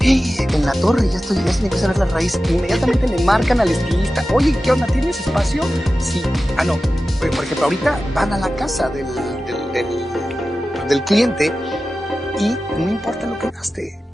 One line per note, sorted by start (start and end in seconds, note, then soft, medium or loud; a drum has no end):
0.01 0.30 F2 loud
0.01 0.19 C4 medium
0.01 0.19 D#4 medium
0.01 0.19 F4 medium
0.01 0.19 G#4 medium
0.01 7.82 A#4 medium
0.01 0.19 C5 medium
0.01 7.82 A#5 medium
0.01 kick loud
0.01 closed hi-hat medium
0.14 closed hi-hat soft
0.25 open hi-hat loud
0.39 0.67 C2 loud
0.39 0.55 C4 medium
0.39 0.55 D#4 medium
0.39 0.55 F4 medium
0.39 0.55 G#4 medium
0.39 0.55 C5 medium
0.39 closed hi-hat soft
0.49 kick loud
0.49 snare loud
0.49 closed hi-hat medium
0.63 0.80 C4 medium
0.63 0.80 D#4 medium
0.63 0.80 F4 medium
0.63 0.80 G#4 medium
0.63 0.80 C5 medium
0.63 0.79 C5 medium
0.63 closed hi-hat soft
0.74 0.90 F2 medium
0.74 open hi-hat loud
0.88 1.03 A#4 medium
0.88 closed hi-hat soft
0.98 1.07 F2 medium
0.98 1.10 C4 medium
0.98 1.10 D#4 medium
0.98 1.10 F4 medium
0.98 1.10 G#4 medium
0.98 1.10 C5 medium
0.98 kick loud
0.98 closed hi-hat medium
1.12 closed hi-hat soft
1.23 open hi-hat loud
1.36 1.65 F2 medium
1.36 1.53 C4 medium
1.36 1.53 D#4 medium
1.36 1.53 F4 medium
1.36 1.53 G#4 medium
1.36 1.53 F5 medium
1.36 snare soft
1.36 closed hi-hat soft
1.47 kick loud
1.47 snare loud
1.47 closed hi-hat medium
1.61 closed hi-hat soft
1.71 1.87 A#1 medium
1.71 1.90 C#4 medium
1.71 1.90 F4 medium
1.71 1.90 G#4 medium
1.71 1.90 A#4 medium
1.71 1.80 A#4 medium
1.71 1.90 C5 medium
1.71 open hi-hat loud
1.85 1.92 A#4 medium
1.85 closed hi-hat soft
1.96 2.25 A#1 loud
1.96 2.14 C#4 medium
1.96 2.14 F4 medium
1.96 2.14 G#4 medium
1.96 2.14 A#4 medium
1.96 2.14 C5 medium
1.96 kick loud
1.96 closed hi-hat medium
2.10 closed hi-hat soft
2.20 open hi-hat loud
2.34 2.62 F2 medium
2.34 2.50 C#4 medium
2.34 2.50 F4 medium
2.34 2.50 G#4 medium
2.34 2.50 A#4 medium
2.34 2.49 A#4 medium
2.34 2.50 C5 medium
2.34 closed hi-hat soft
2.45 kick loud
2.45 snare loud
2.45 closed hi-hat medium
2.58 2.75 C#4 medium
2.58 2.75 F4 medium
2.58 2.75 G#4 medium
2.58 2.75 A#4 medium
2.58 2.75 C5 medium
2.58 closed hi-hat soft
2.69 2.85 A#1 medium
2.69 2.86 F4 medium
2.69 open hi-hat loud
2.83 closed hi-hat soft
2.93 3.02 A#1 medium
2.93 3.06 C#4 medium
2.93 3.06 F4 medium
2.93 3.06 G#4 medium
2.93 3.06 A#4 medium
2.93 3.06 C5 medium
2.93 kick loud
2.93 closed hi-hat medium
3.07 closed hi-hat soft
3.18 3.56 F4 medium
3.18 kick medium
3.18 open hi-hat loud
3.31 3.60 A#1 medium
3.31 3.48 C#4 medium
3.31 3.48 F4 medium
3.31 3.48 G#4 medium
3.31 3.48 A#4 medium
3.31 3.48 D#5 loud
3.31 closed hi-hat soft
3.42 kick loud
3.42 snare loud
3.42 closed hi-hat medium
3.56 snare soft
3.56 closed hi-hat soft
3.67 3.83 A#1 medium
3.67 3.85 C#4 medium
3.67 3.85 F4 medium
3.67 3.85 G#4 medium
3.67 3.85 A#4 medium
3.67 3.85 C5 loud
3.67 open hi-hat loud
3.80 closed hi-hat soft
3.91 4.21 D#2 loud
3.91 4.09 C#4 medium
3.91 4.09 D#4 medium
3.91 4.09 F4 medium
3.91 4.09 G4 medium
3.91 4.09 C5 medium
3.91 kick loud
3.91 closed hi-hat medium
4.05 closed hi-hat soft
4.16 open hi-hat medium
4.29 4.58 A#1 loud
4.29 4.46 C#4 medium
4.29 4.46 D#4 medium
4.29 4.46 F4 medium
4.29 4.46 G4 medium
4.29 4.46 C5 loud
4.29 closed hi-hat soft
4.40 kick loud
4.40 snare loud
4.40 closed hi-hat medium
4.53 4.70 C#4 medium
4.53 4.70 D#4 medium
4.53 4.70 F4 medium
4.53 4.70 G4 medium
4.53 4.70 C5 medium
4.53 closed hi-hat soft
4.64 4.80 D#2 loud
4.64 open hi-hat loud
4.78 closed hi-hat soft
4.88 4.97 D#2 medium
4.88 5.01 C#4 medium
4.88 5.01 D#4 medium
4.88 5.01 F4 medium
4.88 5.01 G4 medium
4.88 5.01 C5 medium
4.88 kick loud
4.88 closed hi-hat medium
5.02 closed hi-hat soft
5.13 open hi-hat loud
5.27 5.55 D#2 medium
5.27 5.43 C#4 medium
5.27 5.43 D#4 medium
5.27 5.43 F4 medium
5.27 5.43 G4 medium
5.27 5.43 D#5 loud
5.27 snare soft
5.27 closed hi-hat soft
5.37 kick loud
5.37 snare loud
5.37 closed hi-hat medium
5.51 closed hi-hat soft
5.62 5.78 E2 medium
5.62 5.80 C4 medium
5.62 5.80 E4 medium
5.62 5.80 G4 medium
5.62 5.80 A#4 medium
5.62 5.80 C5 medium
5.62 open hi-hat medium
5.75 closed hi-hat soft
5.86 6.16 E2 loud
5.86 6.04 C4 medium
5.86 6.04 E4 medium
5.86 6.04 G4 medium
5.86 6.04 A#4 medium
5.86 6.04 C5 medium
5.86 kick loud
5.86 closed hi-hat medium
6.00 closed hi-hat soft
6.11 open hi-hat medium
6.24 6.53 C2 loud
6.24 6.41 C4 medium
6.24 6.41 E4 medium
6.24 6.41 G4 medium
6.24 6.41 A#4 medium
6.24 6.41 C5 loud
6.24 closed hi-hat soft
6.35 kick loud
6.35 snare loud
6.35 closed hi-hat medium
6.49 6.65 C4 medium
6.49 6.65 E4 medium
6.49 6.65 G4 medium
6.49 6.65 A#4 medium
6.49 6.65 C5 medium
6.49 closed hi-hat soft
6.59 6.75 E2 loud
6.59 open hi-hat loud
6.73 closed hi-hat soft
6.84 7.13 E2 loud
6.84 6.96 C4 medium
6.84 6.96 E4 medium
6.84 6.96 G4 medium
6.84 6.96 A#4 medium
6.84 6.96 C5 medium
6.84 kick loud
6.84 closed hi-hat medium
6.98 closed hi-hat soft
7.08 kick medium
7.08 open hi-hat loud
7.22 7.32 E1 loud
7.22 7.38 C4 medium
7.22 7.38 E4 medium
7.22 7.38 G4 medium
7.22 7.38 A#4 medium
7.22 7.38 C5 loud
7.22 closed hi-hat soft
7.33 snare loud
7.33 closed hi-hat medium
7.46 snare soft
7.46 closed hi-hat soft
7.57 7.75 C4 medium
7.57 7.75 E4 medium
7.57 7.75 G4 medium
7.57 7.75 A#4 medium
7.57 7.75 C5 loud
7.57 open hi-hat loud
7.71 closed hi-hat soft
7.81 7.99 C4 medium
7.81 8.00 D#4 medium
7.81 7.99 F4 medium
7.81 13.51 G4 medium
7.81 8.00 G#4 medium
7.81 7.99 C5 medium
7.81 13.51 G5 medium
7.81 impact medium
8.19 8.36 C4 medium
8.19 8.36 D#4 medium
8.19 8.36 F4 medium
8.19 8.36 G#4 medium
8.19 8.36 C5 medium
8.44 8.60 C4 medium
8.44 8.60 D#4 medium
8.44 8.60 F4 medium
8.44 8.60 G#4 medium
8.44 8.59 C5 medium
8.44 8.60 C5 medium
8.68 8.84 A#4 medium
8.79 8.91 C4 medium
8.79 8.91 D#4 medium
8.79 8.91 F4 medium
8.79 8.91 G#4 medium
8.79 8.91 C5 medium
9.17 9.33 C4 medium
9.17 9.33 D#4 medium
9.17 9.33 F4 medium
9.17 9.24 G#4 medium
9.17 9.33 G#4 medium
9.17 9.33 F5 medium
9.28 9.36 G#4 medium
9.52 9.70 C4 medium
9.52 9.70 C#4 medium
9.52 9.70 F4 medium
9.52 9.70 G#4 medium
9.52 9.70 A#4 medium
9.76 9.95 C4 medium
9.76 9.95 C#4 medium
9.76 9.95 F4 medium
9.76 9.95 G#4 medium
9.76 9.95 A#4 medium
10.14 10.31 C4 medium
10.14 10.31 C#4 medium
10.14 10.31 F4 medium
10.14 10.31 G#4 medium
10.14 10.31 A#4 medium
10.39 10.55 C4 medium
10.39 10.55 C#4 medium
10.39 10.60 F4 medium
10.39 10.55 F4 medium
10.39 10.55 G#4 medium
10.39 10.55 A#4 medium
10.63 10.70 G#4 medium
10.74 10.86 C4 medium
10.74 10.86 C#4 medium
10.74 10.86 F4 medium
10.74 10.86 G#4 medium
10.74 10.83 G#4 medium
10.74 10.86 A#4 medium
11.12 11.28 C4 medium
11.12 11.28 C#4 medium
11.12 11.28 F4 medium
11.12 11.28 G#4 medium
11.12 11.28 C#5 medium
11.47 11.65 C4 medium
11.47 11.65 C#4 medium
11.47 11.65 F4 medium
11.47 11.65 G#4 medium
11.47 11.65 A#4 medium
11.71 11.90 C#4 medium
11.71 11.90 D#4 medium
11.71 11.90 F4 medium
11.71 11.90 G4 medium
11.71 11.90 C5 medium
12.10 12.26 C#4 medium
12.10 12.26 D#4 medium
12.10 12.26 F4 medium
12.10 12.26 G4 medium
12.10 12.26 C5 medium
12.34 12.50 C#4 medium
12.34 12.50 D#4 medium
12.34 12.50 F4 medium
12.34 12.50 G4 medium
12.34 12.50 C5 medium
12.69 12.81 C#4 medium
12.69 12.81 D#4 medium
12.69 12.81 F4 medium
12.69 12.81 G4 medium
12.69 12.81 C5 medium
13.07 13.24 C#4 medium
13.07 13.24 D#4 medium
13.07 13.24 F4 medium
13.07 13.24 G4 medium
13.07 13.24 D#5 medium
13.42 13.51 E3 medium
13.42 13.51 C4 medium
13.42 13.51 E4 medium
13.42 13.51 G4 medium
13.42 13.51 A#4 medium
13.42 13.51 C5 medium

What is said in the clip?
¡Eh! En la torre ya estoy, ya se me empieza a ver la raíz. E inmediatamente le marcan al estilista, oye, ¿qué onda? ¿Tienes espacio? Sí. Ah, no, por ejemplo, ahorita van a la casa del, pues, del, cliente y no importa lo que gaste.